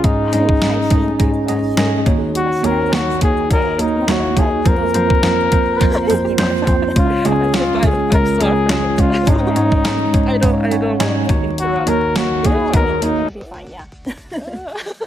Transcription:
0.04 G#2 C#4 D#4 G#4 D#5, kick, closed hi-hat
0.32 G#2 C#4 D#4 G#4 D#5, closed hi-hat
0.49 kick
0.61 G#2 C#4 D#4 G#4 D#5, snare, closed hi-hat
0.90 G#2 C#4 D#4 G#4 D#5, kick, closed hi-hat
1.19 G#2 C#4 D#4 G#4 D#5, kick, closed hi-hat
1.48 G#2 C#4 D#4 G#4 D#5, closed hi-hat
1.77 G#2 C#4 D#4 G#4 D#5, snare, closed hi-hat
2.06 D#2 D#3 A#3 D#4 F#4 C#5, kick, closed hi-hat
2.35 F#4, closed hi-hat
2.63 D#2 A#3 D#4 F#4 A#4 C#5, closed hi-hat
2.92 D#2 A#3 D#4 F#4 C#5, snare, closed hi-hat
3.21 D#2 A#3 D#4 F#4 G#4 C#5, kick, closed hi-hat
3.50 D#2 A#3 D#4 F#4 A#4 C#5, kick, closed hi-hat
3.78 D#2 A#3 D#4 F#4 C#5, closed hi-hat
4.07 D#2 A#3 D#4 F#4 C#5, snare, closed hi-hat
4.36 D#2 A#3 D#4 F#4 G#4, kick, closed hi-hat
4.65 F2 A#3 C4 F4 A#4 C5, kick, closed hi-hat
4.94 F2 A#3 C4 F4 C5, closed hi-hat
5.10 kick
5.23 F2 A#3 C4 F4 C5, snare, closed hi-hat
5.52 F2 A#3 C4 F4 C5, kick, closed hi-hat
5.80 F2 A#3 C4 F4 C5, kick, closed hi-hat
6.09 F2 A#3 C4 F4 C5, closed hi-hat
6.38 F2 A#3 C4 F4 C5, snare, closed hi-hat
6.67 F2 A#3 C4 F4 C5, kick, closed hi-hat
6.96 C#2 C#3 G#3 C#4 F4 C#5, kick, closed hi-hat
7.25 C#2 G#3 C#4 F4 G#4 C#5, closed hi-hat
7.54 C#2 G#3 C#4 F4 C#5, snare, clap, closed hi-hat
7.82 C#2 G#3 C#4 F4 G#4 C#5, kick, closed hi-hat
8.11 C#2 G#3 C#4 F4 A#4 C#5, kick, closed hi-hat
8.40 C#2 G#3 C#4 F4 G#4 C#5, closed hi-hat
8.69 C#2 G#3 C#4 F4 G#4 C#5, snare, clap, closed hi-hat
8.98 C#2 G#3 C#4 F4 C#5, kick, closed hi-hat
9.26 G#2 G#3 C#4 D#4 C#5, kick, closed hi-hat
9.55 G#2 G#3 C#4 D#4 C#5, closed hi-hat
9.72 kick
9.84 G#2 G#3 C#4 D#4 C#5, snare, clap, closed hi-hat
10.13 G#2 G#3 C#4 D#4 C#5, kick, closed hi-hat
10.42 G#2 G#3 C#4 D#4 C#5 F5, kick, closed hi-hat
10.71 G#2 G#3 C#4 D#4 C#5 F#5, closed hi-hat
10.99 G#2 G#3 C#4 D#4 C#5 G#5, snare, clap, closed hi-hat
11.28 D#2 D#3 A#3 D#4 F#4 C#5 A#5, kick, closed hi-hat
11.58 F#4, closed hi-hat
11.86 D#2 A#3 D#4 F#4 A#4 C#5, closed hi-hat
12.15 D#2 A#3 D#4 F#4 C#5, snare, clap, closed hi-hat
12.44 D#2 A#3 D#4 F#4 G#4 C#5, kick, closed hi-hat
12.73 D#2 A#3 D#4 F#4 A#4 C#5, kick, closed hi-hat
13.02 D#2 A#3 D#4 F#4 C#5, closed hi-hat

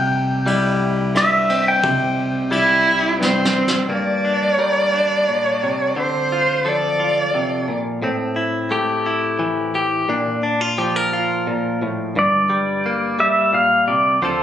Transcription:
Already playing: C2 C3 G3 G5
0.46 G3 E4, ride
1.15 G2 E5, cross-stick, ride
1.49 C4, ride
1.68 G5
1.83 C2 C3, kick, ride
2.51 G3 E4, ride
3.21 G2 C4, snare
3.45 snare
3.56 C4
3.68 snare
3.89 G2 A#3 D5
4.25 D4
4.58 G3 A#4
4.94 D4
5.29 A#2
5.63 C3
5.96 D3 C4 C5
6.32 F4
6.65 F3 A4 D5
7.00 F4
7.35 C3
7.68 A#2
8.02 A2 C4
8.36 E4
8.71 A3 G4
9.06 E4
9.39 E3
9.75 G4
10.09 A#2 D4
10.43 D4
10.61 F4
10.78 F3 G4
10.96 A#4
11.13 F4
11.47 A#2
11.82 A2
12.16 G1 G2 D5
12.50 G3
12.86 A#3
13.19 G3 E5
13.53 A#2 F5
13.88 C3 D5
14.21 D2 D3 F3 C4 F4 A4 C5

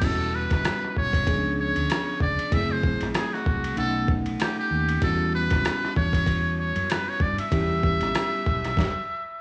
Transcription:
0.01 E1 G3 B3 C#4 E4 F#4 A4, kick, crash, ride
0.35 B4
0.50 G1, kick, cross-stick, ride
0.65 cross-stick, hi-hat pedal, ride
0.84 cross-stick
0.96 B1 C#5, kick
1.13 kick, ride
1.26 C#2 D3 B3 C#4 D4 G#4, kick, ride
1.32 F3
1.60 C#5
1.76 D2, ride
1.90 cross-stick, hi-hat pedal, ride
2.20 C#2 D5, kick
2.39 ride
2.51 F#1 F#3 A3 C4 E4 G#4 E5, kick, ride
2.72 C5
2.84 kick
3.01 A1, cross-stick, ride
3.15 G#4, cross-stick, hi-hat pedal, ride
3.34 F#4, cross-stick
3.46 C2, kick
3.64 ride
3.76 B1 A3 B3 C#4 D#4 A4 F#5, ride
4.08 kick
4.26 ride
4.40 G4, cross-stick, hi-hat pedal, ride
4.59 G4
4.70 D#2
4.88 ride
5.01 E2 G3 B3 C#4 E4 F#4 A4, kick, ride
5.35 B4
5.50 C#2, kick, cross-stick, ride
5.65 cross-stick, hi-hat pedal, ride
5.85 cross-stick
5.96 E2 C#5, kick
6.13 kick, ride
6.27 kick, ride
6.60 C#5
6.76 F#2, ride
6.90 B4, cross-stick, hi-hat pedal, ride
7.09 C#5
7.20 G2 D5, kick
7.39 E5, ride
7.51 E2 G3 B3 C#4 E4 G4, kick, ride
7.83 kick
8.01 A1, cross-stick, ride
8.15 cross-stick, hi-hat pedal, ride
8.46 B1, kick
8.64 cross-stick, ride
8.77 kick, snare

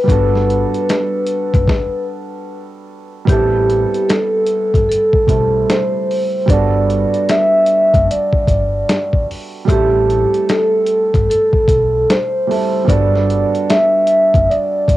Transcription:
Already playing: B4
0.04 G3 B3
0.08 G1 D4 F#4 A4, kick, closed hi-hat
0.35 snare
0.50 closed hi-hat
0.74 closed hi-hat
0.89 snare, closed hi-hat
1.27 closed hi-hat
1.54 F#1, kick, closed hi-hat
1.68 kick, snare
3.25 A1 G3 B3 C4, kick, closed hi-hat
3.30 E4 G4 A4
3.70 closed hi-hat
3.94 closed hi-hat
4.09 A4, snare, closed hi-hat
4.47 closed hi-hat
4.74 G1, kick, closed hi-hat
4.89 A4, closed hi-hat
5.13 kick
5.27 B1 G3 A3 C4 E4 A4, kick, closed hi-hat
5.70 C5, snare, closed hi-hat
6.11 open hi-hat
6.46 G1 G3 B3 D4, kick, closed hi-hat
6.50 F#4 A4 D5
6.90 closed hi-hat
7.14 closed hi-hat
7.29 E5, snare, closed hi-hat
7.66 closed hi-hat
7.94 F#1, kick, closed hi-hat
8.11 D5, closed hi-hat
8.33 kick
8.48 G1, kick, closed hi-hat
8.89 snare, closed hi-hat
9.13 kick
9.31 open hi-hat
9.65 A1 G3 A3 C4, kick
9.70 E4 G4 A4, closed hi-hat
10.10 closed hi-hat
10.34 closed hi-hat
10.49 A4, snare, closed hi-hat
10.86 closed hi-hat
11.14 G1, kick, closed hi-hat
11.30 A4, closed hi-hat
11.53 kick
11.68 B1, kick, closed hi-hat
12.10 C5, snare, closed hi-hat
12.47 G3 A3 C4 E4 A4, open hi-hat
12.85 G1 G3 B3 D4, kick
12.89 F#4 A4 D5, closed hi-hat
13.16 snare
13.30 closed hi-hat
13.55 closed hi-hat
13.70 E5, snare, closed hi-hat
14.07 closed hi-hat
14.34 F#1, kick, closed hi-hat
14.50 D5, closed hi-hat
14.88 G1, kick, closed hi-hat

